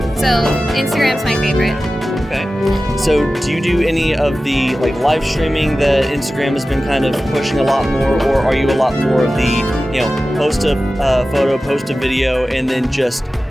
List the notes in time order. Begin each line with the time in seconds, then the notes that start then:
Already playing: G3 A3 A4 C#5 G5
0.02 snare
0.15 D2 F3 A3 A4 D5 F5, concert bass drum, snare, crash
0.42 A3 D4 F4 E5, snare
0.56 snare
0.69 A1 F5, concert bass drum, snare
0.97 A3 D4 F4 E5, snare
1.24 D2 F#3 D5 F#5, concert bass drum, snare
1.51 A3 C4 F#4 C5
1.66 snare
1.79 A1 B4, concert bass drum, snare
2.05 A3 C4 F#4 A4
2.20 snare
2.34 G2 D3 G3 G4 B4 D5, concert bass drum, snare
2.61 G3 D4 G4, snare
2.75 snare
2.88 D2 G4, concert bass drum, snare
3.14 G3 D4 F4 G4, snare
3.43 G2, concert bass drum, snare
3.70 G3 D4 E4 G4
3.97 D2 D4, concert bass drum, snare
4.25 G3 D4 F4 G4
4.52 C2 E3 G3 G4 C5 E5, concert bass drum, snare, crash
4.80 G3 E4 G4 B4, snare
4.94 snare
5.07 G1, concert bass drum, snare
5.34 G3 E4 G4 A4, snare
5.61 C2 G4, concert bass drum, snare
5.88 G3 E4 G4 B4
6.03 snare
6.15 G1 A4, concert bass drum, snare
6.43 G3 E4 G4
6.57 snare
6.70 C#2 G3 A3 A4 G5, concert bass drum, snare
6.97 A3 E4 G4, snare
7.12 snare
7.25 C#2 A4, concert bass drum, snare
7.53 A3 E4 G4 C#5, snare
7.79 C#2, concert bass drum, snare
8.07 A3 E4 G4
8.21 snare
8.34 C#2, concert bass drum, snare
8.62 A3 E4 G4
8.76 snare
8.88 D2 F3 A3 A4 E5 F5, concert bass drum, snare, crash
9.17 A3 D4 F4 D5, snare
9.31 snare
9.43 A1 C5, concert bass drum, snare
9.71 A3 D4 F4 D5, snare
9.97 D2 F#3 C5 F#5, concert bass drum, snare
10.25 A3 D4 F#4
10.36 A4
10.40 snare
10.53 G2 F3 B3 G4 B4 F5, concert bass drum, snare
10.80 B3 D4 F4 B4
10.94 snare
11.07 C2 C4 C5 E5, concert bass drum, snare
11.35 G3 C4 E4, snare
11.49 snare
11.62 G1 A3, concert bass drum, snare
11.89 G3 C4 E4, snare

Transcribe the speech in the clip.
So Instagram's my favorite. Okay. So, do you do any of the like live streaming that Instagram has been kind of pushing a lot more, or are you a lot more of the you know post a uh, photo, post a video, and then just